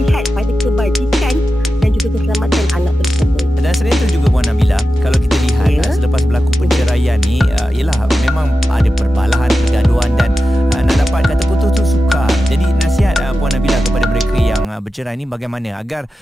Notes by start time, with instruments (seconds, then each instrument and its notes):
Already playing: analog synth bass A1, ambient pad E3 A3 C#4 G#4 C#5
0.08 kick
0.26 closed hi-hat
0.60 closed hi-hat
0.95 closed hi-hat
1.13 snare
1.30 closed hi-hat
1.65 closed hi-hat
1.82 analog synth bass C#2, kick
2.00 ambient pad B3, closed hi-hat
2.35 closed hi-hat
2.52 snare
2.70 closed hi-hat
3.04 closed hi-hat
3.07 closed hi-hat
3.10 closed hi-hat
3.13 closed hi-hat
3.16 closed hi-hat
3.19 kick, closed hi-hat
3.39 closed hi-hat
3.74 closed hi-hat
3.91 snare
4.09 closed hi-hat
4.26 kick
4.44 closed hi-hat
4.61 kick
4.79 closed hi-hat
5.14 kick, closed hi-hat
5.31 snare
5.49 closed hi-hat
5.66 kick
5.84 closed hi-hat
6.18 closed hi-hat
6.53 closed hi-hat
6.71 snare
6.88 closed hi-hat
7.23 closed hi-hat
7.40 analog synth bass C2, ambient pad G3, kick, percussion blips
7.48 ambient pad C4
7.57 ambient pad B4 E5, closed hi-hat
7.93 ambient pad E4, closed hi-hat
8.10 snare
8.28 percussion blips
8.63 closed hi-hat
8.80 kick
8.98 closed hi-hat
9.33 closed hi-hat, percussion blips
9.50 snare
9.67 closed hi-hat
9.85 kick
10.02 closed hi-hat
10.19 kick, percussion blips
10.37 closed hi-hat
10.72 kick, closed hi-hat
10.83 kick
10.89 snare
10.95 kick
11.07 closed hi-hat
11.24 kick, percussion blips
11.42 closed hi-hat
11.77 closed hi-hat
12.12 closed hi-hat, percussion blips
12.29 snare
12.46 closed hi-hat
12.81 closed hi-hat
12.99 analog synth bass E1, kick
13.08 ambient pad D4 F#4
13.16 closed hi-hat, percussion blips
13.51 closed hi-hat
13.68 snare
13.74 ambient pad A3
13.86 closed hi-hat
14.03 percussion blips
14.21 closed hi-hat
14.38 kick
14.56 closed hi-hat